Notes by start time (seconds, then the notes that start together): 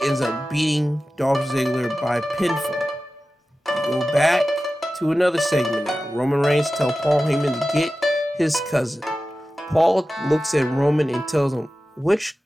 Already playing: E3
0.02 D5
0.09 D5
0.22 E3 E5
1.35 D5
1.41 D5
1.50 D5
1.57 D5
1.65 D5
1.74 D5
1.83 D5
1.90 D5
1.98 D5
2.07 D5
2.16 D5
2.23 D5
2.30 D5
2.38 D5
2.47 A4 D5
2.57 D5
2.64 D5
2.73 D5
2.81 D5
2.88 D5
3.66 D3 D5
3.76 D5
3.84 D5
3.92 D5
4.01 D5
4.08 D5
4.16 D5
4.24 D5
4.33 D5
4.40 D5
4.48 D5
4.57 D5
4.64 D5
4.82 E5
5.38 D5
5.45 D5
5.52 D5
5.59 D5
5.65 D5
5.73 D5
5.86 F#3 F#5
6.44 E5
6.50 E5
6.59 E5
6.65 E5
6.73 E5
6.81 E5
6.89 E5
6.96 E5
7.03 E5
7.11 E5
7.19 E5
7.26 E5
7.33 E5
7.40 E5
7.47 E5
7.54 E5
7.61 E5
7.69 E5
7.76 E5
7.83 E5
8.02 D5
8.54 B4
9.02 A2
9.07 A4
9.58 E3
10.09 A3
10.62 B3
11.13 E4